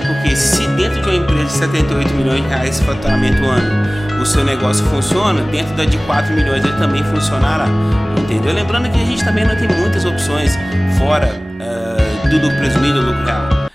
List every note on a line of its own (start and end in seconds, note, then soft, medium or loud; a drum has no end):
0.00 0.27 C#3 medium
0.00 0.81 C#3 medium
0.00 0.42 C#3 medium
0.00 0.30 G#3 medium
0.00 0.56 B3 medium
0.00 0.29 C#4 medium
0.00 0.30 E4 medium
0.00 0.27 G#4 medium
0.00 1.34 B4 medium
0.00 ride medium
0.04 0.28 G#3 medium
0.04 0.29 G#6 loud
0.27 0.54 C#3 medium
0.27 0.54 G#3 medium
0.27 1.81 G#3 medium
0.27 0.53 C#4 medium
0.27 0.52 E4 medium
0.27 0.40 A#4 medium
0.27 0.55 G#6 medium
0.27 kick medium
0.27 ride medium
0.40 0.64 C#2 medium
0.40 0.52 G#4 medium
0.53 0.77 C#3 medium
0.53 0.79 G#3 medium
0.53 3.58 B3 medium
0.53 0.78 C#4 medium
0.53 0.80 E4 medium
0.53 0.66 G#4 medium
0.53 1.07 E6 medium
0.53 snare loud
0.53 ride loud
0.66 0.78 C#3 medium
0.66 0.77 C#5 medium
0.77 1.27 C#2 medium
0.77 1.28 C#3 medium
0.77 1.29 G#3 medium
0.77 1.30 C#4 medium
0.77 1.30 E4 medium
0.77 0.90 A#4 medium
0.77 ride medium
0.82 1.28 G#2 medium
0.91 1.03 B4 medium
1.03 1.28 E5 medium
1.03 1.15 D#6 medium
1.03 ride medium
1.28 1.41 C#2 medium
1.28 1.78 C#3 medium
1.28 2.06 C#3 medium
1.28 1.55 G#3 medium
1.28 1.54 C#4 medium
1.28 1.52 E4 loud
1.28 1.42 B4 medium
1.28 2.01 C#6 medium
1.28 kick loud
1.28 ride loud
1.42 1.55 C#5 medium
1.53 1.95 C#3 medium
1.53 1.80 G#3 medium
1.53 1.80 C#4 medium
1.53 1.80 E4 medium
1.53 1.79 G#4 medium
1.53 ride medium
1.79 2.05 C#3 medium
1.79 2.05 G#3 medium
1.79 3.32 G#3 medium
1.79 2.04 C#4 medium
1.79 2.03 E4 medium
1.79 1.93 A#4 medium
1.79 kick medium
1.79 ride medium
1.93 2.17 C#2 medium
1.93 2.05 G#4 medium
2.04 2.28 C#3 medium
2.04 2.31 C#3 medium
2.04 2.30 G#3 medium
2.04 2.30 C#4 medium
2.04 2.31 E4 loud
2.04 2.19 G#4 medium
2.04 snare loud
2.04 ride loud
2.18 2.31 C#3 medium
2.18 2.31 C#5 medium
2.29 2.79 D#2 medium
2.29 2.57 B2 medium
2.29 2.80 C#3 medium
2.29 2.82 G#3 medium
2.29 2.81 C#4 medium
2.29 2.81 E4 medium
2.29 2.44 A#4 medium
2.29 ride medium
2.45 2.57 B4 medium
2.55 2.81 A#2 medium
2.55 2.82 E5 medium
2.55 ride medium
2.81 2.94 G#1 medium
2.81 3.60 G#2 medium
2.81 4.33 G#2 medium
2.81 3.32 D#3 loud
2.81 3.09 G#3 medium
2.81 3.09 B3 loud
2.81 3.07 D#4 loud
2.81 2.95 B4 loud
2.81 kick loud
2.81 ride loud
2.95 3.08 C#5 medium
3.07 3.47 G#2 medium
3.07 3.34 G#3 medium
3.07 3.35 B3 medium
3.07 3.35 D#4 medium
3.07 3.33 G#4 medium
3.07 3.32 G#6 loud
3.07 ride medium
3.32 3.59 D#3 medium
3.32 4.83 G#3 medium
3.32 3.59 G#3 medium
3.32 3.59 B3 medium
3.32 3.57 D#4 medium
3.32 3.84 F#4 medium
3.32 3.46 A#4 medium
3.32 3.57 G#6 medium
3.32 kick medium
3.32 ride medium
3.46 3.70 G#1 medium
3.46 3.56 G#4 medium
3.57 4.34 G#2 medium
3.57 3.82 D#3 medium
3.57 3.84 G#3 medium
3.57 5.09 B3 medium
3.57 3.85 B3 medium
3.57 3.85 D#4 loud
3.57 3.70 G#4 medium
3.57 4.12 F#6 medium
3.57 snare loud
3.57 ride medium
3.71 3.84 G#2 medium
3.71 3.84 C#5 medium
3.83 4.33 G#1 medium
3.83 4.33 D#3 medium
3.83 4.32 D#3 medium
3.83 4.35 G#3 medium
3.83 4.36 B3 medium
3.83 4.35 D#4 medium
3.83 4.33 F#4 medium
3.83 3.96 A#4 medium
3.83 ride medium
3.96 4.09 B4 medium
4.09 4.33 E5 medium
4.09 4.34 E6 medium
4.09 ride medium
4.33 4.47 G#1 medium
4.33 5.86 G#2 medium
4.33 5.13 G#2 medium
4.33 4.84 D#3 medium
4.33 4.62 G#3 medium
4.33 4.61 B3 medium
4.33 4.59 D#4 medium
4.33 4.47 B4 medium
4.33 5.08 D#6 medium
4.33 kick loud
4.33 ride medium
4.47 4.60 C#5 medium
4.60 5.01 G#2 medium
4.60 4.87 G#3 medium
4.60 4.87 B3 medium
4.60 4.87 D#4 medium
4.60 4.85 G#4 medium
4.60 ride medium
4.83 5.12 D#3 medium
4.83 6.38 G#3 medium
4.83 5.12 G#3 medium
4.83 5.12 B3 medium
4.83 5.35 F#4 soft
4.83 4.98 A#4 medium
4.83 kick medium
4.83 ride medium
4.88 5.11 D#4 medium
4.98 5.23 G#1 medium
4.98 5.11 G#4 medium
5.09 5.37 G#3 medium
5.09 6.63 B3 medium
5.09 5.39 B3 medium
5.09 5.38 D#4 medium
5.09 5.25 G#4 medium
5.09 snare loud
5.09 ride medium
5.13 5.87 G#2 medium
5.13 5.36 D#3 medium
5.24 5.34 G#2 medium
5.24 5.37 C#5 medium
5.35 5.84 G#1 medium
5.35 5.84 D#3 medium
5.35 5.87 D#3 medium
5.35 5.88 G#3 medium
5.35 5.89 B3 medium
5.35 5.48 D#4 soft
5.35 5.48 A#4 medium
5.35 ride medium
5.39 5.88 D#4 medium
5.48 5.87 F#4 soft
5.48 5.62 B4 medium
5.61 5.87 E5 medium
5.61 ride medium
5.87 6.00 G#1 medium
5.87 6.87 G#2 medium
5.87 6.65 G#2 loud
5.87 6.37 E3 medium
5.87 6.15 G#3 medium
5.87 6.14 B3 medium
5.87 6.13 E4 medium
5.87 6.00 B4 medium
5.87 kick loud
5.87 crash loud
6.00 6.13 C#5 medium
6.11 6.52 G#2 medium
6.11 6.39 B3 medium
6.11 6.40 E4 medium
6.11 6.36 G#4 medium
6.11 6.37 G#6 medium
6.11 ride medium
6.16 6.38 G#3 medium
6.37 6.64 E3 medium
6.37 7.94 G#3 medium
6.37 6.64 G#3 medium
6.37 6.63 B3 medium
6.37 6.62 E4 medium
6.37 6.89 G#4 medium
6.37 6.49 A#4 medium
6.37 6.65 G#6 medium
6.37 kick medium
6.37 ride medium
6.49 6.75 G#1 medium
6.49 6.62 G#4 medium
6.63 7.16 G#2 medium
6.63 6.88 E3 medium
6.63 6.89 G#3 medium
6.63 6.89 B3 medium
6.63 8.18 C#4 medium
6.63 6.91 E4 loud
6.63 6.76 G#4 medium
6.63 7.17 E6 loud
6.63 snare loud
6.63 ride medium
6.76 6.88 G#2 medium
6.76 6.90 C#5 medium
6.88 7.38 G#1 medium
6.88 7.37 G#2 medium
6.88 7.40 E3 medium
6.88 7.41 G#3 medium
6.88 7.40 B3 medium
6.88 7.42 E4 medium
6.88 7.94 G#4 medium
6.88 7.04 A#4 medium
6.88 ride medium
7.04 7.16 B4 medium
7.15 7.41 E5 medium
7.15 7.43 D#6 medium
7.15 ride medium
7.40 7.53 G#1 medium
7.40 8.43 G#2 medium
7.40 7.92 G#2 medium
7.40 7.91 E3 medium
7.40 7.67 G#3 medium
7.40 7.66 B3 medium
7.40 7.65 E4 loud
7.40 7.54 B4 medium
7.40 8.15 C#6 medium
7.40 kick loud
7.40 ride medium
7.54 7.66 C#5 medium
7.65 8.06 G#2 medium
7.65 7.92 G#3 medium
7.65 7.92 B3 medium
7.65 7.93 E4 medium
7.65 7.92 G#4 medium
7.65 ride medium
7.91 8.19 E3 medium
7.91 8.18 G#3 medium
7.91 8.97 G#3 medium
7.91 8.17 B3 medium
7.91 8.17 E4 medium
7.91 8.45 G#4 medium
7.91 8.05 A#4 medium
7.91 kick medium
7.91 ride medium
8.04 8.29 G#1 medium
8.04 8.16 G#4 medium
8.17 8.70 G#2 medium
8.17 8.42 E3 medium
8.17 8.43 G#3 medium
8.17 8.43 B3 medium
8.17 8.97 C#4 medium
8.17 8.45 E4 loud
8.17 8.30 G#4 medium
8.17 snare loud
8.17 ride medium
8.30 8.43 G#2 medium
8.30 8.43 C#5 medium
8.43 8.92 F1 medium
8.43 8.92 G#2 medium
8.43 8.94 E3 medium
8.43 8.95 G#3 medium
8.43 8.93 B3 medium
8.43 8.96 E4 medium
8.43 8.98 G#4 medium
8.43 8.57 A#4 medium
8.43 ride medium
8.57 8.69 B4 medium
8.68 8.94 E5 medium
8.68 ride medium
8.94 9.06 F#1 medium
8.94 9.50 F#2 medium
8.94 10.47 F#2 medium
8.94 9.45 C#3 medium
8.94 9.22 E3 medium
8.94 9.46 F#3 medium
8.94 9.21 A#3 loud
8.94 9.20 E4 loud
8.94 9.06 A#4 medium
8.94 kick loud
8.94 ride loud
8.98 9.72 E4 medium
8.98 9.47 G#4 medium
8.98 10.46 A#4 medium
9.06 9.19 C#5 medium
9.19 9.62 F#2 medium
9.19 9.47 E3 medium
9.19 9.47 A#3 medium
9.19 9.48 E4 medium
9.19 9.45 G#4 medium
9.19 9.45 G#6 medium
9.19 ride medium
9.45 9.71 C#3 medium
9.45 9.71 E3 medium
9.45 10.98 F#3 medium
9.45 9.70 A#3 medium
9.45 9.97 G#4 medium
9.45 9.58 A#4 medium
9.45 9.71 G#6 medium
9.45 kick medium
9.45 ride medium
9.49 9.69 E4 medium
9.57 9.83 F#1 medium
9.57 9.68 G#4 medium
9.69 10.23 F#2 medium
9.69 9.95 C#3 medium
9.69 9.96 E3 medium
9.69 9.97 A#3 medium
9.69 9.97 E4 medium
9.69 10.45 E4 medium
9.69 9.83 G#4 medium
9.69 10.44 G#6 loud
9.69 snare loud
9.69 ride medium
9.83 9.96 F#2 medium
9.83 9.95 C#5 medium
9.95 10.45 F#1 medium
9.95 10.46 C#3 medium
9.95 10.45 C#3 medium
9.95 10.47 E3 medium
9.95 10.48 A#3 medium
9.95 10.48 E4 medium
9.95 10.08 A#4 medium
9.95 ride medium
9.99 10.45 G#4 medium
10.08 10.21 B4 medium
10.20 10.46 E5 medium
10.20 ride medium
10.46 10.59 F#1 medium
10.46 10.98 F#2 loud
10.46 12.76 F#2 medium
10.46 10.96 C#3 medium
10.46 10.73 E3 loud
10.46 10.72 A#3 loud
10.46 10.71 E4 medium
10.46 10.60 A#4 loud
10.46 11.70 A#6 loud
10.46 kick loud
10.46 ride loud
10.60 10.72 C#5 medium
10.72 11.13 F#2 medium
10.72 10.97 E3 medium
10.72 10.98 A#3 medium
10.72 10.98 E4 medium
10.72 10.97 G#4 medium
10.72 ride medium
10.97 11.21 C#3 medium
10.97 11.22 E3 medium
10.97 12.76 F#3 medium
10.97 11.22 A#3 medium
10.97 11.22 E4 medium
10.97 11.21 G#4 medium
10.97 11.10 A#4 medium
10.97 kick medium
10.97 ride medium
11.10 11.23 F#1 medium
11.10 11.23 G#4 medium
11.22 kick medium
11.22 crash medium
11.99 12.11 C#2 loud
11.99 12.50 C#3 medium
11.99 12.26 G#3 medium
11.99 12.25 C#4 loud
11.99 12.24 E4 loud
11.99 12.25 C#5 medium
11.99 kick loud
11.99 crash loud
12.24 12.65 C#3 medium
12.24 12.50 G#3 medium
12.24 12.51 C#4 medium
12.24 12.52 E4 medium
12.24 12.38 B4 medium
12.24 12.49 G#6 loud
12.24 kick medium
12.24 ride medium
12.38 12.50 C#5 medium
12.50 12.76 C#3 medium
12.50 12.77 G#3 medium
12.50 12.75 C#4 medium
12.50 12.74 E4 medium
12.50 12.62 B4 medium
12.50 12.76 G#6 loud
12.50 ride medium
12.63 12.87 C#2 medium
12.63 12.75 A#4 medium
12.75 13.00 C#3 medium
12.75 13.01 G#3 medium
12.75 13.01 C#4 medium
12.75 13.02 E4 medium
12.75 13.01 G#4 medium
12.75 12.82 E6 loud
12.75 snare loud
12.75 ride medium
12.83 12.90 F#6 medium
12.88 13.00 C#3 medium
12.88 13.23 E6 medium
13.00 13.48 C#2 medium
13.00 13.51 C#3 medium
13.00 13.52 G#3 medium
13.00 13.52 C#4 loud
13.00 13.53 E4 medium
13.00 13.12 A#4 medium
13.00 ride medium
13.13 13.26 C#5 medium
13.26 13.38 B4 medium
13.26 13.52 D#6 medium
13.26 ride medium
13.38 13.50 A#4 medium
13.51 13.64 C#2 loud
13.51 13.68 C#3 loud
13.51 13.68 G#3 loud
13.51 13.68 C#4 loud
13.51 13.68 E4 loud
13.51 13.68 C#5 loud
13.51 13.68 C#6 medium
13.51 kick loud
13.51 ride loud